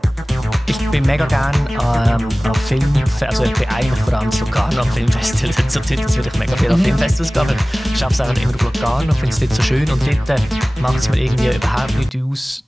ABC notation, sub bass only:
X:1
M:4/4
L:1/8
Q:"Swing 16ths" 1/4=119
K:Am
V:1 name="Sub bass" clef=bass
z A,,, z A,,, z A,,, z A,,, | z A,,, z A,,, z A,,, z A,,, | z A,,, z A,,, z A,,, z A,,, | z A,,, z A,,, z A,,, z A,,, |
z A,,, z A,,, z A,,, z A,,, | z A,,, z A,,, z A,,, z A,,, |]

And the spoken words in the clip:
ich bin mega gerne ähm, an Film, also ich bin eigentlich vor allem in Locarno am Filmfestival. So nicht, dass ich mega viel mhm. an Filmfestivals gehe, aber ich schaffe es einfach immer auf Locarno. Ich finde es dort so schön und dort äh, macht es mir irgendwie überhaupt nicht aus.